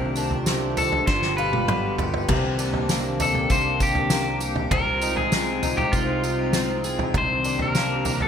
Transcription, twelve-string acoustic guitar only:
0.00 1.07 C3 medium
0.00 0.16 D4 medium
0.00 1.41 G4 medium
0.17 0.77 D4 medium
0.47 1.14 C4 medium
0.77 1.38 D4 medium
1.07 2.28 G2 medium
1.38 2.35 F4 medium
1.68 2.35 B3 medium
1.99 4.40 G4 medium
2.28 4.70 C3 medium
2.59 3.19 D4 medium
2.89 3.49 A#3 medium
3.20 3.79 D4 medium
3.50 4.10 A#3 medium
3.80 4.77 D4 medium
4.11 4.78 A#3 medium
4.41 4.77 G4 medium
4.71 7.14 C3 medium
5.02 5.63 D#4 medium
5.33 5.94 C4 medium
5.63 6.24 D#4 medium
5.94 6.54 C4 medium
6.24 7.45 D#4 medium
6.54 7.48 C4 medium
6.84 7.20 G#4 medium
7.15 8.28 C3 medium
7.45 8.05 D4 medium
7.75 8.28 A#3 medium
8.05 8.28 D4 medium

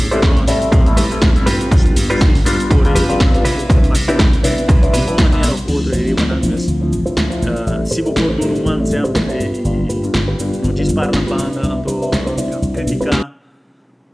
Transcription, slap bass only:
0.00 0.17 A2 medium
0.23 0.42 A1 medium
0.48 0.58 A2 medium
0.72 0.99 A1 medium
0.97 1.07 A2 medium
1.11 muted slap bass stroke soft
1.22 1.32 A1 medium
1.47 1.57 G2 medium
1.71 1.91 G1 medium
1.96 2.16 G2 medium
2.21 2.40 G1 medium
2.46 2.56 G2 medium
2.71 2.97 G1 medium
2.95 3.06 G2 loud
3.10 muted slap bass stroke soft
3.20 3.31 G1 medium
3.45 3.56 C3 medium
3.70 3.89 C2 medium
3.95 4.14 C3 medium
4.19 4.39 C2 medium
4.44 4.55 C3 medium
4.69 4.95 C2 medium
4.94 5.04 C3 loud
5.08 muted slap bass stroke soft
5.18 5.45 C2 medium
5.43 5.54 C3 medium
5.68 5.87 D2 medium
5.93 6.12 A1 medium
6.18 6.37 D2 medium
6.43 6.53 A1 medium
6.67 6.92 D2 medium
6.92 7.03 A1 medium
7.06 muted slap bass stroke soft
7.17 7.27 D2 medium
7.42 7.52 A1 medium
7.67 7.86 A1 medium
7.92 8.11 A2 medium
8.16 8.35 A1 medium
8.41 8.51 A2 medium
8.66 8.92 A1 medium
8.90 9.01 A2 medium
9.05 muted slap bass stroke soft
9.15 9.26 A1 medium
9.40 9.50 G2 medium
9.65 9.84 G1 medium
9.89 10.09 G2 medium
10.14 10.33 G1 medium
10.39 10.50 G2 medium
10.64 10.90 G1 medium
10.89 10.99 G2 medium
11.03 muted slap bass stroke soft
11.13 11.24 G1 medium
11.38 11.49 C3 medium
11.63 11.82 C2 medium
11.88 12.07 C3 medium
12.12 12.32 C2 medium
12.37 12.48 C3 medium
12.62 12.88 C2 medium
12.87 12.97 C3 medium
13.01 muted slap bass stroke soft
13.12 13.22 C2 medium

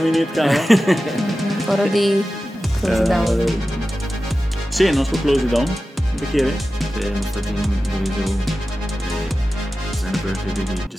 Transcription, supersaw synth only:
0.00 0.95 G#3 medium
0.00 0.95 G#4 medium
0.00 0.95 C5 medium
0.00 0.95 D#5 medium
0.00 0.95 G#5 loud
0.97 1.57 G#3 medium
0.97 1.57 G#4 medium
0.97 1.57 C5 medium
0.97 1.57 D#5 medium
0.97 1.57 G5 medium
1.60 2.42 G#3 medium
1.60 2.42 G#4 medium
1.60 2.42 C5 medium
1.60 2.42 D#5 medium
1.60 2.42 G#5 loud
2.64 3.24 G#3 medium
2.64 3.24 G#4 medium
2.64 3.24 A#4 medium
2.64 3.24 C#5 medium
2.64 3.24 F5 loud
3.26 4.28 G#3 loud
3.26 4.28 G#4 medium
3.26 4.28 A#4 medium
3.26 4.28 C#5 medium
3.26 4.28 G5 loud
4.31 4.91 G#3 medium
4.31 4.91 G#4 medium
4.31 4.91 A#4 medium
4.31 4.91 C#5 medium
4.31 4.91 F5 medium
4.93 5.75 G#3 loud
4.93 5.75 G#4 medium
4.93 5.75 A#4 medium
4.93 5.75 C#5 medium
4.93 5.75 G5 loud
5.97 6.57 G#3 medium
5.97 6.57 G#4 medium
5.97 6.58 C5 medium
5.97 6.58 D#5 medium
5.97 6.57 G5 medium
6.60 7.62 G#3 medium
6.60 7.62 G#4 medium
6.60 7.62 C5 medium
6.60 7.62 D#5 medium
6.60 7.62 G#5 loud
7.64 8.24 G#3 medium
7.64 8.24 G#4 medium
7.64 8.24 C5 medium
7.64 8.24 D#5 medium
7.64 8.24 G5 loud
8.26 9.08 G#3 loud
8.26 9.08 G#4 medium
8.26 9.08 C5 medium
8.26 9.08 D#5 medium
8.26 9.08 G#5 loud
9.10 9.21 G#3 medium
9.10 9.21 G#4 medium
9.10 9.21 C5 medium
9.10 9.21 D#5 medium
9.10 9.21 A#5 medium
9.31 9.91 G#3 medium
9.31 9.91 G#4 medium
9.31 9.91 C5 medium
9.31 9.91 D#5 medium
9.31 9.91 F5 loud
9.93 10.87 G#3 loud
9.93 10.87 G#4 medium
9.93 10.87 C5 medium
9.93 10.87 D#5 medium
9.93 10.87 G#5 loud

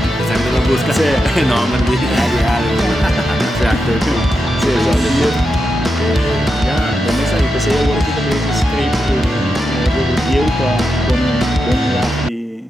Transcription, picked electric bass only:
0.04 0.14 A1 medium
0.19 0.29 A1 medium
0.34 0.45 F#1 loud
0.49 0.60 A1 medium
0.65 0.76 A1 medium
0.80 0.91 A1 loud
0.96 1.06 F#2 loud
1.10 1.21 B1 medium
1.26 1.36 C2 loud
1.40 1.51 C2 loud
1.56 1.67 G2 medium
1.72 1.82 C2 medium
1.87 1.98 C2 loud
2.02 2.13 C2 medium
2.18 2.29 E2 medium
2.33 2.44 C2 medium
2.48 2.59 D2 loud
2.64 2.75 D2 medium
2.79 2.90 B1 loud
2.95 3.05 D2 medium
3.09 3.20 D2 medium
3.25 3.35 D2 loud
3.39 3.50 B2 medium
3.55 3.66 A1 medium
3.70 3.81 E1 medium
3.85 3.96 E1 loud
4.01 4.12 B1 loud
4.16 4.27 E1 medium
4.32 4.42 E1 medium
4.47 4.58 E1 loud
4.63 4.74 G#1 medium
4.78 4.88 E1 medium
4.93 5.06 E1 loud
5.08 5.22 E1 loud
5.24 5.38 D2 loud
5.39 5.53 E1 medium
5.54 5.68 B1 loud
5.70 5.84 A1 loud
5.86 6.13 E2 loud
6.16 6.29 D2 loud
6.32 6.45 D2 medium
6.47 6.60 B1 loud
6.62 6.76 D2 medium
6.78 6.91 A2 medium
6.92 7.06 F#2 loud
7.09 7.36 G#1 medium
7.40 7.53 A1 loud
7.54 7.68 A1 loud
7.69 7.83 F#1 loud
7.85 7.99 A1 medium
8.01 8.14 E2 medium
8.16 8.29 D2 medium
8.31 8.58 A1 medium
8.62 8.76 D2 medium
8.78 8.91 D2 loud
8.94 9.07 B1 loud
9.08 9.22 D2 medium
9.23 9.37 A2 loud
9.39 9.53 F#2 medium
9.55 9.82 D2 loud
9.86 9.99 E1 medium
10.02 10.15 E1 loud
10.17 10.31 D2 medium
10.33 10.46 E1 medium
10.48 10.61 B1 medium
10.64 10.77 A1 loud
10.79 11.06 E1 medium
11.09 11.23 D2 loud
11.25 11.39 D2 medium
11.41 11.54 B1 loud
11.56 11.70 D2 medium
11.72 11.85 A2 loud
11.88 12.01 F#2 loud
12.03 12.29 D2 medium

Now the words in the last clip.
sei andato a buscare sì. nome di, di algo e tractor cu, sì, John Deere Eh, ja, bom, mensen, ik pensei agora que talvez a scrape eh, eh, rubber biel para pôr um bom laag de,